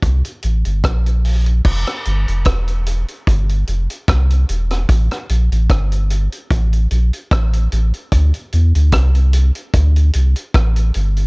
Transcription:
0.02 sub bass C2, kick, closed hi-hat
0.25 closed hi-hat
0.43 sub bass A1, closed hi-hat
0.65 sub bass G1, closed hi-hat
0.84 sub bass A#1, kick, cross-stick, closed hi-hat
1.06 closed hi-hat
1.25 open hi-hat
1.46 closed hi-hat
1.65 sub bass F1, kick, crash
1.87 cross-stick, closed hi-hat
2.05 sub bass G1, closed hi-hat
2.28 sub bass F1, closed hi-hat
2.45 sub bass E1, kick, cross-stick, closed hi-hat
2.68 closed hi-hat
2.87 closed hi-hat
3.08 closed hi-hat
3.27 sub bass G1, kick, closed hi-hat
3.49 closed hi-hat
3.67 sub bass F1, closed hi-hat
3.90 closed hi-hat
4.08 sub bass C2, kick, cross-stick, closed hi-hat
4.30 closed hi-hat
4.49 sub bass E1, closed hi-hat
4.71 cross-stick, closed hi-hat
4.89 sub bass A1, kick, closed hi-hat
5.11 cross-stick, closed hi-hat
5.29 sub bass A#1, closed hi-hat
5.52 sub bass A1, closed hi-hat
5.70 sub bass G1, kick, cross-stick, closed hi-hat
5.92 closed hi-hat
6.10 closed hi-hat
6.32 closed hi-hat
6.51 sub bass A1, kick, closed hi-hat
6.73 closed hi-hat
6.91 sub bass A#1, closed hi-hat
7.13 closed hi-hat
7.31 sub bass A1, kick, cross-stick, closed hi-hat
7.53 closed hi-hat
7.72 sub bass A1, closed hi-hat
7.94 closed hi-hat
8.12 sub bass D2, kick, closed hi-hat
8.34 closed hi-hat
8.53 sub bass E2, closed hi-hat
8.75 sub bass D2, closed hi-hat
8.92 sub bass C2, kick, cross-stick, closed hi-hat
9.15 closed hi-hat
9.33 closed hi-hat
9.55 closed hi-hat
9.74 sub bass D2, kick, closed hi-hat
9.96 closed hi-hat
10.13 sub bass C2, closed hi-hat
10.36 closed hi-hat
10.54 sub bass A1, kick, cross-stick, closed hi-hat
10.76 closed hi-hat
10.94 sub bass G1, closed hi-hat
11.17 closed hi-hat

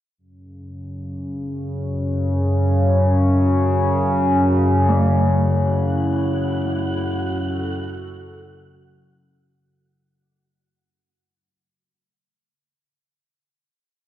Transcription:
0.18 synth drone F#2 C#3
4.88 bronze metallophone A3, analog synth pad E4, synth texture F#4 F#5
7.00 analog synth pad F#4 A4

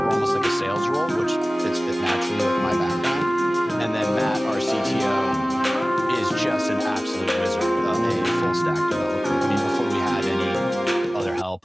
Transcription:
Already playing: analog synth bass G1, duduk G4
0.11 analog synth bass C#2, kalimba G4, kick, cabasa
0.28 open hi-hat, tabla tin, tabla ge, cabasa
0.44 duduk F4, kalimba F4, clap, open hi-hat, cabasa
0.61 kick
0.76 kalimba F5, kick, tabla na, tabla ge, cabasa
0.94 kalimba C4, open hi-hat, cabasa
1.09 analog synth bass F1, string section F3 C4 F4 G#4, duduk D#4, kalimba F4, kick, open hi-hat, cabasa
1.16 duduk F4
1.23 duduk D#4
1.42 kalimba F5, cabasa
1.59 kalimba C4, open hi-hat, tabla tin, cabasa
1.75 open hi-hat, cabasa
1.91 open hi-hat, tabla tin
2.07 duduk A#3, clap, cabasa
2.24 open hi-hat, cabasa
2.40 duduk C4, kalimba C5, open hi-hat, cabasa
2.57 analog synth bass C2
2.72 analog synth bass F2, kalimba F4, tabla ge, cabasa
2.89 analog synth bass F1, open hi-hat, tabla tin, cabasa
3.04 duduk F4, kalimba F5, clap, open hi-hat, cabasa
3.21 kalimba C4, kick
3.38 analog synth bass D#1, cabasa
3.54 open hi-hat, cabasa
3.70 analog synth bass C2, string section C3 G3 G4, duduk D#4, kick, open hi-hat, cabasa
4.02 analog synth bass C2, kalimba C5, cabasa
4.19 analog synth bass G1, open hi-hat, tabla na, tabla tin, cabasa
4.35 kalimba E4, open hi-hat, cabasa
4.52 open hi-hat, tabla tin
4.68 duduk A#3, kalimba E5, cabasa
4.85 analog synth bass C2, kalimba C4, open hi-hat, cabasa
5.00 duduk C4, open hi-hat, cabasa
5.18 tabla na
5.32 analog synth bass E2, kick, cabasa
5.50 open hi-hat, tabla tin, tabla ge, cabasa
5.65 duduk F4, kalimba C5, clap, open hi-hat, cabasa
5.82 kick
5.98 kalimba E4, kick, tabla na, tabla ge, cabasa
6.15 open hi-hat, cabasa
6.30 analog synth bass A#1, string section G#3 A#3, duduk D#4, kalimba F5, kick, open hi-hat, cabasa
6.47 kalimba C4
6.64 cabasa
6.80 open hi-hat, tabla tin, cabasa
6.96 open hi-hat, cabasa
7.13 open hi-hat, tabla tin
7.29 duduk A#3, kalimba C5, clap, cabasa
7.46 open hi-hat, cabasa
7.61 duduk C4, kalimba F4, open hi-hat, cabasa
7.78 analog synth bass F1
7.94 analog synth bass A#2, kalimba F5, tabla ge, cabasa
8.10 analog synth bass A#1, kalimba C4, open hi-hat, tabla tin, cabasa
8.26 duduk F4, clap, open hi-hat, cabasa
8.43 kick
8.59 analog synth bass G#1, cabasa
8.76 open hi-hat, cabasa
8.91 analog synth bass G1, string section G3 F4 G4 A#4, duduk D#4, kalimba C5, kick, open hi-hat, cabasa
9.09 cabasa
9.24 analog synth bass G1, duduk C#4, kalimba F4, cabasa
9.41 analog synth bass C#2, open hi-hat, tabla na, tabla tin, cabasa
9.57 kalimba F5, open hi-hat, cabasa
9.74 kalimba C4, open hi-hat, tabla tin, cabasa
9.89 duduk C4, cabasa
10.07 analog synth bass G1, open hi-hat, cabasa
10.22 duduk A#3, open hi-hat, cabasa
10.40 tabla na, cabasa
10.55 analog synth bass C2, kalimba C5, kick, tabla na, cabasa
10.71 open hi-hat, tabla tin, tabla ge, cabasa
10.87 kalimba F4, clap, open hi-hat, cabasa
11.04 kick, cabasa
11.20 kalimba F5, kick, tabla na, tabla ge, cabasa
11.37 kalimba C4, open hi-hat, cabasa

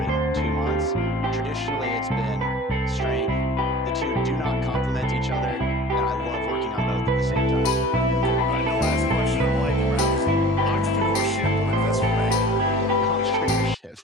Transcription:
Already playing: clean electric guitar C4 G4 B4
0.07 picked electric bass D2, clean electric guitar D3 C5
0.36 picked electric bass D2, clean electric guitar C4 A4
0.67 clean electric guitar F4 G4
0.95 picked electric bass A1, clean electric guitar C4 F4
1.24 clean electric guitar G4 C5
1.54 clean electric guitar F4
1.68 clean electric guitar A4
1.82 clean electric guitar C4 G4
2.10 picked electric bass C2, clean electric guitar C3 A4
2.41 clean electric guitar C3 B4
2.70 picked electric bass C2, clean electric guitar C4 A4
2.99 clean electric guitar E4 G4
3.28 picked electric bass C2, clean electric guitar C4 E4
3.57 clean electric guitar G4 B4
3.86 clean electric guitar E4
4.02 clean electric guitar A4
4.15 picked electric bass B1, clean electric guitar C4 G4
4.43 picked electric bass B1, clean electric guitar E4 A4
4.74 picked electric bass C2, clean electric guitar C3 B4
5.02 picked electric bass C2, clean electric guitar C4 A4
5.32 clean electric guitar D4 G4
5.48 clean electric guitar E4
5.61 picked electric bass C2, clean electric guitar C4 E4
5.90 clean electric guitar G4 B4
6.20 clean electric guitar E4
6.34 clean electric guitar A4
6.48 clean electric guitar C4 G4
6.78 picked electric bass B1, clean electric guitar E4 A4
7.07 picked electric bass C2, string machine G3 C4 E4 B4, clean electric guitar B4
7.36 picked electric bass C2, clean electric guitar E4 A4
7.65 clean electric guitar G4 B4, tambourine
7.94 picked electric bass B1, clean electric guitar E4
8.23 clean electric guitar G4 A4
8.38 clean electric guitar B4
8.53 clean electric guitar E4
8.66 clean electric guitar A4
8.81 picked electric bass D2, clean electric guitar C4 G4, tambourine
9.11 picked electric bass B1, clean electric guitar E4 A4
9.40 picked electric bass C2, clean electric guitar C3 B4, string machine A3
9.68 picked electric bass C2, clean electric guitar E4 A4
9.98 clean electric guitar G4 B4, tambourine
10.27 picked electric bass G1, clean electric guitar E4
10.57 clean electric guitar G4 B4
10.86 clean electric guitar E4
11.01 clean electric guitar A4
11.15 clean electric guitar C4 G4, tambourine
11.44 picked electric bass G1, clean electric guitar E4 A4
11.73 picked electric bass A1, clean electric guitar A2 C5, string machine C4 G4 B4
12.02 picked electric bass A1, clean electric guitar G4 A4
12.31 clean electric guitar G4 B4, tambourine
12.60 picked electric bass G1, clean electric guitar E4 G4
12.89 clean electric guitar G4 B4
13.19 clean electric guitar G4
13.34 clean electric guitar A4
13.47 picked electric bass A1, clean electric guitar C4 G4, tambourine

